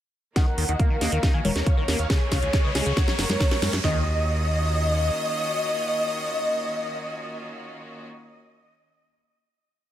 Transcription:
0.36 D#3 A#3 C#4 D#4 F#4 D#5 F#5, kick, snare, closed hi-hat, riser
0.47 A#4
0.58 D#2 D#3 A#4, open hi-hat
0.69 D#2 D#3 D#5 F#5, closed hi-hat
0.79 A#3 A#4 F5, kick, closed hi-hat
0.90 D#3 A#4
1.01 D#2 A#3 D#5 F#5, snare, open hi-hat
1.12 D#2 D#3 A#4, closed hi-hat
1.23 D#4 A#4, kick, snare, closed hi-hat
1.34 D#3 F5 G#5
1.44 D#1 D#3 A#4 C#5, open hi-hat, high conga
1.55 D#2 A#4, snare, closed hi-hat
1.66 C#5 F5, kick, closed hi-hat
1.77 D#3 A#4
1.88 D#2 A#3 A#4, snare, open hi-hat
1.99 D#2 C#5 F5, closed hi-hat
2.10 C#3 G#3 G#4 C#5, kick, snare, closed hi-hat
2.21 G#4
2.32 C#2 C#3 C#5 F5, kick, snare, open hi-hat
2.42 C#2 C#3 G#4, closed hi-hat
2.53 G#3 G#4, kick, snare, closed hi-hat
2.64 C#3 B4 D#5
2.75 C#2 G#3 G#4, snare, open hi-hat
2.86 C#2 C#3 G#4, closed hi-hat
2.97 A#3 F#4 A#4 C#5, kick, snare, closed hi-hat
3.08 F#3, snare
3.18 F#1 F#3, snare, open hi-hat
3.29 F#2, snare, closed hi-hat, high conga
3.40 kick, snare, closed hi-hat
3.51 F#3, snare
3.62 F#2 C#4, snare, open hi-hat, high conga
3.73 F#2, snare, closed hi-hat
3.84 D#2 D#3 A#3 C#4 F4 F#4 D#5, snare, floor tom

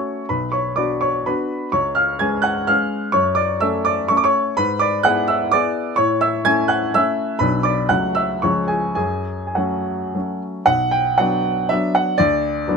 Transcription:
Already playing: A3 C#4 F#4 C#5 C#6
0.29 B1 B4 B5
0.52 C#5 C#6
0.76 B3 D4 F#4 D5 D6
1.01 C#5 C#6
1.26 B3 D4 F#4 B4 B5
1.72 C#2 C#5 C#6
1.95 F5 F6
2.19 G#3 C#4 B4 G#5 G#6
2.42 F#5 F#6
2.67 G#3 C#4 B4 F5 F6
3.12 F#2 C#5 C#6
3.35 D5 D6
3.60 A3 C#4 A4 E5 E6
3.85 D5 D6
4.08 A3 C#4 A4 C#6
4.17 D6
4.24 C#5 C#6
4.57 G#2 B4 B5
4.79 D5 D6
5.03 B3 E4 G#4 F#5 F#6
5.28 E5 E6
5.51 B3 E4 G#4 D5 D6
5.96 A2 C#5 C#6
6.21 E5 E6
6.45 A3 C#4 E4 G#5 G#6
6.68 F#5 F#6
6.94 A3 C#4 E4 E5 E6
7.39 B1 F#3 B3 D4 B4 B5
7.63 D5 D6
7.89 C#2 F#3 A3 C#4 F#5 F#6
8.15 E5 E6
8.42 C#2 F3 G#3 C#4 C#5 C#6
8.68 G#4 G#5
8.95 F#2 G#4 G#5
9.47 G#5
9.55 F#3 A3 C#4 F#4 F#5
10.14 F#3 A3 C#4
10.66 B1 F#5
10.91 G5
11.18 F#3 B3 D4 F#5
11.69 F#3 B3 D4 E5
11.95 F#5
12.18 D2 D5
12.67 F#3 B3 D4

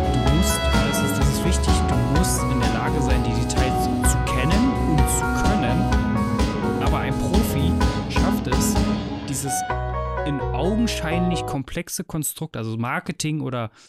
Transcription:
Already playing: C#3 G#3 C#4 E4 F#4
0.03 B1 C#4 E4 G#4 E5, open hi-hat
0.26 C#2 C#3 F#3 G#3 C#4 E4 G#4, kick, hi-hat pedal, ride
0.49 C#4 E4 G#4 B4, open hi-hat
0.63 C#2
0.73 G#1 G#3 C#4 E4 A#4, kick, snare, clap, hi-hat pedal, ride
0.77 G#4
0.97 G#2 C#4 E4 G#4, open hi-hat
1.21 C#3 G#3 C#4 E4 G#4, kick, hi-hat pedal, ride
1.44 C#2 C#4 E4 G#4, open hi-hat
1.67 D#2 G#3 C#4 E4 F#4 G#4, kick, snare, clap, hi-hat pedal, ride
1.91 A#1 C#4 E4 G#4, open hi-hat
2.15 B1 B2 D#3 F#3 B3 D#4 F#4 B4, kick, closed hi-hat
2.38 B3 D#4 A#4 C#5, open hi-hat
2.43 F#3
2.61 B2 D#3 F#3 B3 F#4 B4, kick, snare, closed hi-hat
2.65 D#4
2.85 B1 B3 D#4 F#4 A#4, open hi-hat
2.90 F#3
3.09 D#3 F#3 B3 D#4 G#4, kick, closed hi-hat
3.34 F#3 B3 D#4, open hi-hat
3.56 A#1 B2 D#3 F#3 B3 D#4 F#4, kick, snare, closed hi-hat
3.80 G#1 F#3 B3 D#4, open hi-hat
4.04 B1 B2 D#3 F#3 B3 D#4 F#4 B4, kick, closed hi-hat
4.26 B3 D#4 A#4 C#5, open hi-hat
4.30 F#3
4.50 B2 D#3 F#3 B3 D#4 F#4 B4, kick, snare, closed hi-hat
4.73 B1 F#3 B3 D#4, open hi-hat
4.97 D#3 F#3 B3 D#4 F#4 A#4, kick, closed hi-hat
5.21 F#3 B3 D#4 F#4 A#4, open hi-hat
5.44 A#1 B2 D#3 F#3 B3 D#4 F#4, kick, snare, closed hi-hat
5.68 B1 F#3 B3 D#4, open hi-hat
5.91 G#1 G#2 D#3 G#3 B3 D#4 G#4 B4, kick, closed hi-hat
6.15 G#3 B3 D#4 A#4 C#5, open hi-hat
6.39 G#2 D#3 G#3 B3 D#4 G#4 B4, kick, snare, closed hi-hat
6.62 G#1 G#3 B3 D#4 F#4 A#4, open hi-hat
6.86 D#3 G#3 B3 D#4 G#4, kick, closed hi-hat
7.09 G#3 B3 D#4, open hi-hat
7.33 F#1 G#2 D#3 G#3 B3 D#4 G#4, kick, snare, closed hi-hat
7.57 E1 G#3 B3 D#4, open hi-hat
7.81 G#1 G#2 D#3 G#3 B3 D#4 G#4 B4, kick, snare, crash
8.16 G#1 G#3 B3 D#4 G#4 B4, kick, snare
8.51 G#1 G#3 B3 D#4 G#4 B4, kick, snare
8.75 G#1 D#3 G#3 B3 D#4 G#4, kick, snare, crash
9.46 F#5
9.69 B1 F#4 B4 D#5
9.94 A#4 C#5 D#5
10.17 F#4 B4 C#5
10.39 B1 F#4 A#4 B4
10.63 D#4 G#4 D#5
11.11 A#1 D#4 F#4
11.33 G#1 B4

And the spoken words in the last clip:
Du musst, und das ist, das ist wichtig, du musst in der Lage sein, die Details zu kennen und zu können. Mhm. Aber ein Profi schafft es, dieses in augenscheinlich komplexe Konstrukt, also Marketing oder